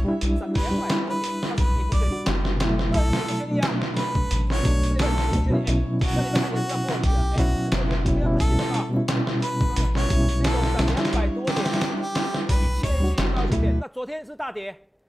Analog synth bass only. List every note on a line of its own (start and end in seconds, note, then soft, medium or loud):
0.22 0.38 B1 loud
1.58 1.89 B1 medium
1.93 2.09 B1 loud
2.27 2.92 F#1 medium
2.95 3.11 B1 loud
4.32 4.62 A1 medium
4.65 5.30 B1 medium
5.33 5.50 D2 medium
5.68 5.84 B1 loud
7.04 7.34 B1 medium
7.38 7.54 B1 medium
7.72 8.37 F#1 medium
8.41 8.57 B1 loud
9.77 10.07 A1 medium
10.11 10.76 B1 medium
10.79 10.95 B1 medium
11.13 11.29 B1 loud
12.50 12.80 B1 medium
12.84 13.14 D2 medium
13.18 13.48 F#1 loud
13.52 13.82 D2 medium